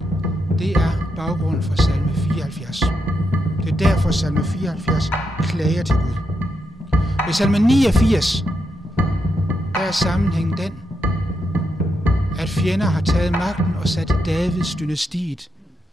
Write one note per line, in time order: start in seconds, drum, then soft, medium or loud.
0.12 taiko low-mid medium
0.12 taiko mid medium
0.12 taiko high medium
0.24 taiko low-mid medium
0.24 taiko mid loud
0.24 taiko high medium
0.24 high woodblock soft
0.50 taiko low-mid loud
0.50 taiko mid loud
0.50 taiko high medium
0.62 taiko high medium
0.75 taiko loud
0.75 taiko low-mid loud
0.75 taiko mid loud
0.75 taiko high medium
0.75 high woodblock medium
1.01 taiko high medium
1.01 high woodblock soft
1.13 taiko high medium
1.27 taiko low-mid medium
1.27 taiko mid medium
1.27 taiko high medium
1.27 high woodblock soft
1.40 taiko low-mid medium
1.40 taiko mid medium
1.53 taiko low-mid loud
1.53 taiko mid medium
1.53 taiko high medium
1.65 taiko high medium
1.79 taiko loud
1.79 taiko low-mid loud
1.79 taiko mid loud
1.79 taiko high medium
1.79 high woodblock medium
2.04 taiko low-mid medium
2.04 taiko mid medium
2.04 taiko high medium
2.17 taiko low-mid medium
2.17 taiko mid medium
2.17 taiko high medium
2.30 taiko high medium
2.30 high woodblock soft
2.56 taiko high medium
2.69 taiko high medium
2.82 taiko loud
2.82 taiko low-mid medium
2.82 taiko mid medium
2.82 taiko high medium
2.82 high woodblock medium
3.07 taiko low-mid medium
3.07 taiko mid medium
3.07 taiko high medium
3.07 high woodblock soft
3.20 taiko low-mid medium
3.20 taiko mid medium
3.20 taiko high medium
3.33 taiko low-mid medium
3.33 taiko mid medium
3.33 taiko high medium
3.33 high woodblock medium
3.45 taiko low-mid medium
3.45 taiko mid medium
3.58 taiko low-mid medium
3.58 taiko mid medium
3.58 taiko high medium
3.71 taiko low-mid medium
3.71 taiko mid medium
3.71 taiko high medium
3.84 taiko loud
3.84 taiko low-mid loud
3.84 taiko mid medium
3.84 taiko high medium
3.84 high woodblock medium
3.97 taiko low-mid medium
3.97 taiko mid medium
4.09 taiko low-mid loud
4.09 taiko mid medium
4.09 taiko high medium
4.24 taiko high medium
4.35 taiko low-mid loud
4.35 taiko mid medium
4.35 taiko high medium
4.35 high woodblock soft
4.63 taiko high medium
4.75 taiko high medium
4.87 taiko loud
4.87 taiko low-mid medium
4.87 taiko mid loud
4.87 taiko high medium
4.87 high woodblock medium
5.13 taiko rim medium
5.27 taiko high soft
5.38 taiko low-mid medium
5.38 taiko mid medium
5.38 taiko high medium
5.38 high woodblock soft
5.65 taiko low-mid loud
5.65 taiko mid medium
5.79 taiko high medium
5.90 taiko loud
5.90 taiko low-mid medium
5.90 taiko mid medium
5.90 taiko high medium
5.90 high woodblock medium
6.16 high woodblock soft
6.29 taiko low-mid medium
6.29 taiko mid medium
6.29 taiko high medium
6.41 taiko high medium
6.41 high woodblock soft
6.80 taiko high medium
6.93 taiko loud
6.93 taiko low-mid medium
6.93 taiko mid medium
6.93 taiko high medium
6.93 high woodblock medium
7.19 taiko rim medium
7.32 taiko high medium
7.44 taiko low-mid medium
7.44 taiko mid loud
7.44 taiko high medium
7.44 high woodblock soft
7.70 taiko low-mid loud
7.70 taiko mid medium
7.83 taiko high soft
7.95 taiko loud
7.95 taiko low-mid loud
7.95 taiko mid medium
7.95 taiko high medium
7.95 high woodblock medium
8.22 high woodblock soft
8.34 taiko low-mid medium
8.34 taiko mid medium
8.34 taiko high medium
8.46 taiko high medium
8.46 high woodblock soft
8.85 taiko high medium
8.98 taiko loud
8.98 taiko low-mid medium
8.98 taiko mid loud
8.98 taiko high medium
8.98 high woodblock medium
9.24 taiko low-mid medium
9.24 taiko mid medium
9.37 taiko low-mid medium
9.37 taiko mid medium
9.37 taiko high medium
9.49 taiko low-mid medium
9.49 taiko mid medium
9.49 taiko high medium
9.49 high woodblock soft
9.75 taiko rim medium
9.88 taiko high medium
10.01 taiko loud
10.01 taiko low-mid medium
10.01 taiko mid medium
10.01 taiko high medium
10.01 high woodblock medium
10.14 taiko low-mid medium
10.14 taiko mid medium
10.27 taiko low-mid medium
10.27 taiko mid medium
10.27 high woodblock soft
10.39 taiko low-mid medium
10.39 taiko mid medium
10.39 taiko high medium
10.52 taiko high medium
10.52 high woodblock soft
10.91 taiko high medium
11.03 taiko medium
11.03 taiko low-mid medium
11.03 taiko mid loud
11.03 taiko high medium
11.03 high woodblock medium
11.29 taiko low-mid medium
11.29 taiko mid medium
11.42 taiko low-mid medium
11.42 taiko mid medium
11.42 taiko high medium
11.55 taiko low-mid medium
11.55 taiko mid medium
11.55 taiko high medium
11.55 high woodblock soft
11.80 taiko low-mid loud
11.80 taiko mid medium
11.93 taiko high medium
12.06 taiko loud
12.06 taiko low-mid loud
12.06 taiko mid medium
12.06 taiko high medium
12.06 high woodblock medium
12.31 taiko low-mid medium
12.31 taiko mid medium
12.31 taiko high soft
12.31 high woodblock soft
12.44 taiko low-mid medium
12.44 taiko mid medium
12.44 taiko high medium
12.56 taiko low-mid medium
12.56 taiko mid medium
12.56 taiko high medium
12.56 high woodblock soft
12.82 taiko low-mid loud
12.82 taiko mid medium
12.95 taiko high medium
13.07 taiko loud
13.07 taiko low-mid medium
13.07 taiko mid loud
13.07 taiko high medium
13.07 high woodblock medium
13.34 taiko rim medium
13.46 taiko high soft
13.58 taiko low-mid medium
13.58 taiko mid loud
13.58 taiko high medium
13.58 high woodblock soft
13.85 taiko low-mid loud
13.85 taiko mid medium
13.96 taiko high medium
14.09 taiko loud
14.09 taiko low-mid loud
14.09 taiko mid loud
14.09 taiko high medium
14.09 high woodblock medium
14.35 high woodblock soft
14.48 taiko low-mid medium
14.48 taiko mid medium
14.48 taiko high medium
14.61 taiko high medium
14.61 high woodblock soft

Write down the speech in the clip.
Det er baggrunden for salme 74. Det er derfor salme 74 klager til Gud. Og i salme 89, der er sammenhængen den, at fjender har taget magten og sat Davids dynastiet